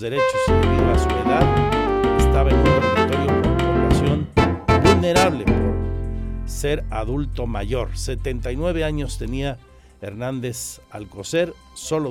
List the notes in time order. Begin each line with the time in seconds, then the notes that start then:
0.17 C5
0.33 C5
0.47 F1 A3 C4 E4 G4 A4, high bongo, high conga, high timbale
0.63 F3 F4, high bongo, high conga, high timbale, claves
0.78 A3 C4 E4 G4, high bongo, high conga, low timbale
0.94 D2 F#3 F#4, high bongo, high conga, high timbale
1.10 high bongo, high conga, high timbale, claves
1.24 F#3 A#3 C4 F4 F#4, high bongo, high conga
1.39 G1 G#3 G#4, high bongo, low bongo, high conga, high timbale, low timbale
1.56 high conga, high timbale
1.69 A3 A#3 D4 F4 A4, high bongo, high conga, high timbale, claves
1.87 G3 G4, high bongo, high conga
2.03 A#3 D4 F4 A#4, high bongo, high conga, high timbale, low timbale
2.19 C2, high conga, high timbale, claves
2.35 high bongo, high conga
2.50 A#3 C#4 E4 G4, high conga, high timbale
2.65 F2 C4 C5, high bongo, low bongo, high conga, high timbale, low timbale, claves
2.80 C4 C5, high bongo
2.96 A3 C4 E4 G4 A4, high bongo, high conga, high timbale
3.11 F3 F4, high bongo, high conga, high timbale, claves
3.27 G3 A3 C4 E4 G4, high bongo, high conga, low timbale
3.42 C2 F3 F4, high bongo, high conga, high timbale
3.59 high bongo, high conga, high timbale, claves
3.75 A3 C4 G4 E5, high bongo, high conga
3.90 F2, high bongo, low bongo, high conga, high timbale, low timbale
4.07 high conga, high timbale
4.37 F2 A3 C4 E4 F4 A4, high bongo, low conga, high timbale, claves
4.68 F2 A3 C4 E4 F4 A4, high bongo, low conga, high timbale, claves
4.84 F2 A3 C4 E4 F4 A4, high bongo, low conga, high timbale, claves
5.15 F2 A3 C4 E4 F4 A4, high bongo, low conga, high timbale, claves
5.45 F1 A3 C4 E4, low bongo, low conga, low timbale, claves
5.49 G4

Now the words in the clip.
derechos y debido a su edad estaba en un dormitorio con población vulnerable por ser adulto mayor. 79 años tenía Hernández Alcocer, solo